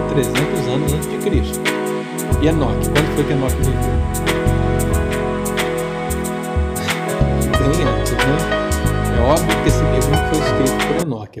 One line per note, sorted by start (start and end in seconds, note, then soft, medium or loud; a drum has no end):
0.00 1.53 G#1 medium
0.00 1.95 D#3 medium
0.00 1.64 G#3 medium
0.00 11.03 G#3 medium
0.00 1.96 B3 medium
0.00 1.66 D#4 medium
0.00 1.67 F#4 medium
0.00 11.03 F#4 medium
0.00 1.67 B4 loud
0.23 shaker medium
0.36 clap medium
0.36 shaker medium
0.56 shaker soft
0.87 kick medium
0.87 shaker medium
1.02 shaker soft
1.21 shaker soft
1.34 kick loud
1.53 1.93 B1 medium
1.53 shaker medium
1.64 1.80 G#3 medium
1.64 1.81 D#4 medium
1.64 1.82 F#4 medium
1.64 1.82 B4 medium
1.64 clap loud
1.64 shaker medium
1.86 shaker soft
1.99 7.50 E3 medium
1.99 7.50 B3 medium
2.19 shaker medium
2.29 3.39 F#1 medium
2.29 4.23 G#3 medium
2.29 4.24 E4 medium
2.29 4.25 F#4 medium
2.29 kick loud
2.29 shaker medium
2.34 4.25 B4 loud
2.51 shaker soft
2.84 shaker medium
2.97 clap medium
2.97 shaker medium
3.17 shaker soft
3.48 kick loud
3.48 shaker medium
3.62 4.37 F#1 medium
3.62 shaker medium
3.82 shaker soft
3.95 kick loud
4.15 shaker medium
4.26 4.41 G#3 medium
4.26 4.42 E4 medium
4.26 4.42 F#4 medium
4.26 4.43 B4 medium
4.26 clap medium
4.26 shaker medium
4.46 6.49 F#1 medium
4.46 shaker soft
4.80 shaker medium
4.90 6.84 G#3 medium
4.90 6.85 E4 medium
4.90 6.86 F#4 medium
4.90 kick loud
4.90 shaker medium
4.96 6.87 B4 medium
5.12 clap soft
5.12 shaker soft
5.46 shaker medium
5.59 clap medium
5.59 shaker medium
5.78 shaker soft
6.10 kick medium
6.10 shaker medium
6.25 shaker soft
6.43 shaker soft
6.56 kick loud
6.76 shaker medium
6.89 clap medium
6.89 shaker medium
7.06 7.50 G#3 medium
7.06 7.50 E4 medium
7.06 7.51 F#4 medium
7.06 7.51 C#5 medium
7.06 shaker soft
7.21 7.45 C#2 medium
7.41 shaker medium
7.51 8.62 G#1 medium
7.51 11.03 D#3 medium
7.51 9.45 G#3 medium
7.51 11.03 B3 medium
7.51 9.46 D#4 medium
7.51 9.47 F#4 medium
7.51 7.87 D#5 loud
7.51 kick loud
7.56 9.48 B4 loud
7.56 shaker medium
7.73 open hi-hat soft
7.73 shaker soft
7.86 8.20 C#5 medium
7.86 mid tom medium
8.06 open hi-hat soft
8.06 shaker medium
8.19 8.52 B4 medium
8.19 clap medium
8.19 shaker medium
8.39 open hi-hat soft
8.39 shaker soft
8.52 9.78 D#5 medium
8.70 kick loud
8.70 open hi-hat soft
8.70 shaker medium
8.84 9.59 G#1 medium
8.84 shaker soft
9.05 shaker soft
9.17 kick loud
9.37 open hi-hat medium
9.37 shaker medium
9.47 9.63 G#3 medium
9.47 9.64 D#4 medium
9.47 9.64 F#4 medium
9.47 9.65 B4 loud
9.47 clap medium
9.47 shaker medium
9.68 11.03 G#1 medium
9.68 open hi-hat soft
9.68 shaker soft
10.01 open hi-hat soft
10.01 shaker medium
10.11 11.03 G#3 medium
10.11 11.03 D#4 medium
10.11 11.03 F#4 medium
10.11 10.42 F#5 loud
10.11 kick loud
10.16 11.03 B4 loud
10.16 shaker soft
10.34 open hi-hat soft
10.34 shaker soft
10.41 10.47 E5 medium
10.46 11.03 D#5 medium
10.46 mid tom medium
10.66 open hi-hat soft
10.66 shaker medium
10.81 clap medium
10.81 shaker soft
10.99 open hi-hat soft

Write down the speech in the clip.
300 anos antes de Cristo. E Enoque, quando foi que Enoque viveu? Bem antes, né? É óbvio que esse livro não foi escrito por Enoque,